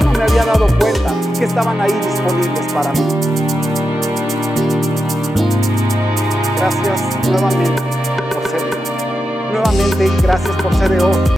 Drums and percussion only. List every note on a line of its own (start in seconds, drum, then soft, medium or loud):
0.00 kick loud
0.00 high agogo medium
0.00 shaker medium
0.15 cross-stick loud
0.15 shaker medium
0.28 open hi-hat soft
0.28 high agogo medium
0.28 shaker medium
0.41 shaker medium
0.54 kick loud
0.54 high agogo medium
0.54 shaker medium
0.68 mid tom loud
0.68 shaker medium
0.81 cross-stick loud
0.81 open hi-hat medium
0.81 shaker loud
0.95 snare medium
0.95 high agogo medium
0.95 shaker medium
1.08 shaker medium
1.22 shaker medium
1.35 shaker loud
1.49 shaker soft
1.62 shaker medium
1.89 shaker medium
2.02 shaker medium
2.16 shaker medium
2.29 shaker soft
2.42 shaker medium
2.56 shaker soft
2.69 shaker medium
2.83 shaker medium
2.95 shaker loud
3.10 shaker medium
3.22 shaker medium
3.37 shaker medium
3.49 shaker loud
3.63 shaker medium
3.76 shaker medium
4.03 shaker medium
4.17 shaker soft
4.30 shaker medium
4.43 shaker soft
4.57 shaker medium
4.70 shaker soft
4.83 shaker medium
4.97 shaker medium
5.10 shaker medium
5.24 shaker medium
5.37 shaker medium
5.51 shaker medium
5.63 shaker loud
5.77 shaker soft
5.90 shaker medium
6.17 shaker medium
6.31 shaker soft
6.44 shaker medium
6.57 shaker medium
6.71 shaker medium
6.84 shaker soft
6.97 shaker medium
7.11 shaker soft
7.24 shaker medium
7.38 shaker medium
7.51 shaker medium
7.65 shaker medium
7.78 cross-stick medium
7.78 shaker loud
7.92 shaker soft
8.05 shaker medium
8.18 cross-stick medium
8.31 cross-stick medium
8.31 shaker medium
8.45 cross-stick loud
8.45 shaker soft
8.59 shaker medium
8.72 cross-stick medium
8.72 shaker soft
8.85 shaker medium
8.99 shaker medium
9.65 kick loud
9.65 crash medium
9.65 shaker medium
9.80 high agogo medium
9.80 shaker medium
9.92 cross-stick loud
9.92 shaker loud
10.06 high agogo medium
10.06 shaker medium
10.19 kick loud
10.19 shaker medium
10.33 cross-stick medium
10.46 cross-stick medium
10.46 high agogo medium
10.46 shaker medium
10.59 cross-stick loud
10.59 shaker medium
10.72 kick loud
10.72 high agogo medium
10.72 shaker medium
10.86 cross-stick loud
10.86 shaker medium
10.99 high agogo medium
10.99 shaker medium
11.13 shaker medium
11.26 kick loud
11.26 high agogo medium
11.26 shaker medium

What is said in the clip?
no me había dado cuenta que estaban ahí disponibles para mí. Gracias nuevamente por CDO. Nuevamente, gracias por CDO,